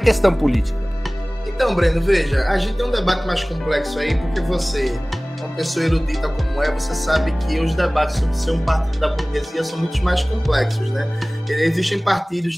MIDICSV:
0, 0, Header, 1, 5, 480
1, 0, Start_track
1, 0, Tempo, 1016949
1, 17, Time_signature, 4, 2, 24, 8
1, 5747, End_track
2, 0, Start_track
2, 0, Title_t, "String section"
2, 0, Program_c, 0, 48
2, 18, Note_on_c, 0, 67, 67
2, 18, Note_on_c, 0, 76, 80
2, 19, Note_on_c, 0, 62, 73
2, 19, Note_on_c, 0, 71, 67
2, 968, Note_off_c, 0, 76, 0
2, 977, Note_on_c, 0, 74, 77
2, 1918, Note_off_c, 0, 67, 0
2, 1919, Note_off_c, 0, 71, 0
2, 1927, Note_off_c, 0, 74, 0
2, 1937, Note_on_c, 0, 53, 72
2, 1937, Note_on_c, 0, 72, 71
2, 1938, Note_on_c, 0, 76, 84
2, 3362, Note_off_c, 0, 53, 0
2, 3363, Note_off_c, 0, 76, 0
2, 3378, Note_on_c, 0, 80, 73
2, 3379, Note_on_c, 0, 70, 63
2, 3838, Note_off_c, 0, 72, 0
2, 3853, Note_off_c, 0, 70, 0
2, 3853, Note_off_c, 0, 80, 0
2, 3857, Note_on_c, 0, 69, 70
2, 3857, Note_on_c, 0, 71, 71
2, 3857, Note_on_c, 0, 79, 85
2, 5747, Note_off_c, 0, 62, 0
2, 5747, Note_off_c, 0, 69, 0
2, 5747, Note_off_c, 0, 71, 0
2, 5747, Note_off_c, 0, 79, 0
2, 5747, End_track
3, 0, Start_track
3, 0, Title_t, "Grand piano"
3, 0, Program_c, 1, 0
3, 0, Control_c, 1, 64, 127
3, 5, Note_on_c, 1, 55, 70
3, 15, Note_on_c, 1, 59, 65
3, 22, Control_c, 1, 64, 0
3, 25, Note_on_c, 1, 62, 63
3, 35, Note_on_c, 1, 64, 82
3, 96, Control_c, 1, 64, 127
3, 1437, Note_off_c, 1, 59, 0
3, 1442, Note_off_c, 1, 62, 0
3, 1447, Note_off_c, 1, 64, 0
3, 1461, Note_on_c, 1, 74, 63
3, 1687, Note_off_c, 1, 74, 0
3, 1701, Note_on_c, 1, 71, 68
3, 1703, Note_on_c, 1, 62, 60
3, 1813, Note_off_c, 1, 71, 0
3, 1814, Note_off_c, 1, 62, 0
3, 1821, Note_on_c, 1, 67, 60
3, 1824, Note_on_c, 1, 59, 52
3, 1912, Note_off_c, 1, 55, 0
3, 1925, Note_on_c, 1, 53, 73
3, 1935, Note_on_c, 1, 57, 69
3, 1943, Control_c, 1, 64, 0
3, 1945, Note_on_c, 1, 60, 66
3, 1955, Note_on_c, 1, 64, 80
3, 2027, Control_c, 1, 64, 127
3, 2047, Note_off_c, 1, 67, 0
3, 2049, Note_off_c, 1, 59, 0
3, 2641, Note_off_c, 1, 57, 0
3, 2647, Note_off_c, 1, 60, 0
3, 2651, Note_off_c, 1, 64, 0
3, 2901, Note_on_c, 1, 76, 63
3, 2903, Note_on_c, 1, 67, 50
3, 3013, Note_off_c, 1, 76, 0
3, 3014, Note_off_c, 1, 67, 0
3, 3021, Note_on_c, 1, 72, 68
3, 3023, Note_on_c, 1, 64, 60
3, 3133, Note_off_c, 1, 72, 0
3, 3134, Note_off_c, 1, 64, 0
3, 3140, Note_on_c, 1, 69, 68
3, 3143, Note_on_c, 1, 60, 59
3, 3252, Note_off_c, 1, 69, 0
3, 3254, Note_off_c, 1, 60, 0
3, 3262, Note_on_c, 1, 65, 62
3, 3265, Note_on_c, 1, 57, 54
3, 3352, Note_off_c, 1, 53, 0
3, 3374, Note_on_c, 1, 53, 75
3, 3378, Note_on_c, 1, 56, 64
3, 3384, Control_c, 1, 64, 0
3, 3384, Note_on_c, 1, 60, 64
3, 3390, Note_on_c, 1, 61, 67
3, 3414, Note_off_c, 1, 61, 0
3, 3419, Note_on_c, 1, 62, 79
3, 3473, Control_c, 1, 64, 127
3, 3488, Note_off_c, 1, 65, 0
3, 3489, Note_off_c, 1, 57, 0
3, 3845, Note_on_c, 1, 52, 75
3, 3855, Note_off_c, 1, 53, 0
3, 3855, Note_on_c, 1, 55, 70
3, 3857, Note_off_c, 1, 56, 0
3, 3860, Note_off_c, 1, 60, 0
3, 3863, Control_c, 1, 64, 0
3, 3866, Note_on_c, 1, 59, 71
3, 3869, Note_off_c, 1, 62, 0
3, 3876, Note_on_c, 1, 62, 81
3, 3956, Control_c, 1, 64, 127
3, 5747, Note_off_c, 1, 52, 0
3, 5747, Note_off_c, 1, 55, 0
3, 5747, Note_off_c, 1, 59, 0
3, 5747, Note_off_c, 1, 62, 0
3, 5747, End_track
4, 0, Start_track
4, 0, Title_t, "808-style bass"
4, 0, Program_c, 2, 38
4, 16, Note_on_c, 2, 28, 104
4, 247, Note_off_c, 2, 28, 0
4, 256, Note_on_c, 2, 28, 104
4, 838, Note_off_c, 2, 28, 0
4, 857, Note_on_c, 2, 28, 93
4, 1087, Note_off_c, 2, 28, 0
4, 1097, Note_on_c, 2, 28, 100
4, 1576, Note_on_c, 2, 31, 95
4, 1583, Note_off_c, 2, 28, 0
4, 1758, Note_on_c, 2, 28, 89
4, 1765, Note_off_c, 2, 31, 0
4, 1928, Note_off_c, 2, 28, 0
4, 1937, Note_on_c, 2, 29, 102
4, 2417, Note_on_c, 2, 48, 95
4, 2424, Note_off_c, 2, 29, 0
4, 2759, Note_off_c, 2, 48, 0
4, 2778, Note_on_c, 2, 29, 89
4, 3008, Note_off_c, 2, 29, 0
4, 3017, Note_on_c, 2, 28, 93
4, 3363, Note_off_c, 2, 28, 0
4, 3378, Note_on_c, 2, 34, 96
4, 3616, Note_on_c, 2, 36, 93
4, 3623, Note_off_c, 2, 34, 0
4, 3736, Note_on_c, 2, 34, 92
4, 3743, Note_off_c, 2, 36, 0
4, 3851, Note_off_c, 2, 34, 0
4, 3857, Note_on_c, 2, 33, 104
4, 4087, Note_off_c, 2, 33, 0
4, 4096, Note_on_c, 2, 33, 96
4, 4442, Note_off_c, 2, 33, 0
4, 4696, Note_on_c, 2, 36, 92
4, 4927, Note_off_c, 2, 36, 0
4, 4935, Note_on_c, 2, 45, 93
4, 5747, Note_off_c, 2, 45, 0
4, 5747, End_track
5, 0, Start_track
5, 0, Title_t, "Drums"
5, 16, Note_on_c, 9, 36, 93
5, 64, Note_off_c, 9, 36, 0
5, 256, Note_on_c, 9, 36, 89
5, 304, Note_off_c, 9, 36, 0
5, 498, Note_on_c, 9, 37, 104
5, 545, Note_off_c, 9, 37, 0
5, 856, Note_on_c, 9, 36, 84
5, 904, Note_off_c, 9, 36, 0
5, 1097, Note_on_c, 9, 36, 88
5, 1144, Note_off_c, 9, 36, 0
5, 1459, Note_on_c, 9, 37, 107
5, 1506, Note_off_c, 9, 37, 0
5, 1936, Note_on_c, 9, 42, 60
5, 1937, Note_on_c, 9, 36, 101
5, 1983, Note_off_c, 9, 42, 0
5, 1984, Note_off_c, 9, 36, 0
5, 2058, Note_on_c, 9, 42, 50
5, 2105, Note_off_c, 9, 42, 0
5, 2177, Note_on_c, 9, 42, 73
5, 2224, Note_off_c, 9, 42, 0
5, 2296, Note_on_c, 9, 42, 54
5, 2344, Note_off_c, 9, 42, 0
5, 2418, Note_on_c, 9, 42, 60
5, 2420, Note_on_c, 9, 37, 110
5, 2465, Note_off_c, 9, 42, 0
5, 2467, Note_off_c, 9, 37, 0
5, 2538, Note_on_c, 9, 42, 43
5, 2585, Note_off_c, 9, 42, 0
5, 2658, Note_on_c, 9, 42, 64
5, 2705, Note_off_c, 9, 42, 0
5, 2777, Note_on_c, 9, 36, 87
5, 2777, Note_on_c, 9, 42, 43
5, 2824, Note_off_c, 9, 36, 0
5, 2825, Note_off_c, 9, 42, 0
5, 2898, Note_on_c, 9, 42, 70
5, 2945, Note_off_c, 9, 42, 0
5, 3017, Note_on_c, 9, 36, 87
5, 3017, Note_on_c, 9, 42, 43
5, 3064, Note_off_c, 9, 36, 0
5, 3064, Note_off_c, 9, 42, 0
5, 3138, Note_on_c, 9, 42, 66
5, 3185, Note_off_c, 9, 42, 0
5, 3377, Note_on_c, 9, 42, 64
5, 3380, Note_on_c, 9, 37, 106
5, 3424, Note_off_c, 9, 42, 0
5, 3427, Note_off_c, 9, 37, 0
5, 3497, Note_on_c, 9, 42, 46
5, 3544, Note_off_c, 9, 42, 0
5, 3856, Note_on_c, 9, 36, 100
5, 3856, Note_on_c, 9, 42, 65
5, 3904, Note_off_c, 9, 36, 0
5, 3904, Note_off_c, 9, 42, 0
5, 3977, Note_on_c, 9, 42, 47
5, 4024, Note_off_c, 9, 42, 0
5, 4096, Note_on_c, 9, 36, 90
5, 4096, Note_on_c, 9, 42, 74
5, 4143, Note_off_c, 9, 36, 0
5, 4143, Note_off_c, 9, 42, 0
5, 4216, Note_on_c, 9, 42, 55
5, 4263, Note_off_c, 9, 42, 0
5, 4336, Note_on_c, 9, 42, 61
5, 4338, Note_on_c, 9, 37, 115
5, 4383, Note_off_c, 9, 42, 0
5, 4385, Note_off_c, 9, 37, 0
5, 4455, Note_on_c, 9, 42, 44
5, 4502, Note_off_c, 9, 42, 0
5, 4575, Note_on_c, 9, 42, 63
5, 4622, Note_off_c, 9, 42, 0
5, 4695, Note_on_c, 9, 36, 89
5, 4695, Note_on_c, 9, 42, 44
5, 4742, Note_off_c, 9, 36, 0
5, 4742, Note_off_c, 9, 42, 0
5, 4814, Note_on_c, 9, 42, 68
5, 4861, Note_off_c, 9, 42, 0
5, 4933, Note_on_c, 9, 42, 41
5, 4935, Note_on_c, 9, 36, 88
5, 4980, Note_off_c, 9, 42, 0
5, 4982, Note_off_c, 9, 36, 0
5, 5053, Note_on_c, 9, 42, 65
5, 5100, Note_off_c, 9, 42, 0
5, 5293, Note_on_c, 9, 42, 61
5, 5296, Note_on_c, 9, 37, 108
5, 5340, Note_off_c, 9, 42, 0
5, 5344, Note_off_c, 9, 37, 0
5, 5414, Note_on_c, 9, 42, 46
5, 5461, Note_off_c, 9, 42, 0
5, 5747, End_track
0, 0, End_of_file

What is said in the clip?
questão política. Então, Breno, veja, a gente tem um debate mais complexo aí, porque você uma pessoa erudita como é, você sabe que os debates sobre ser um partido da burguesia são muito mais complexos, né? Existem partidos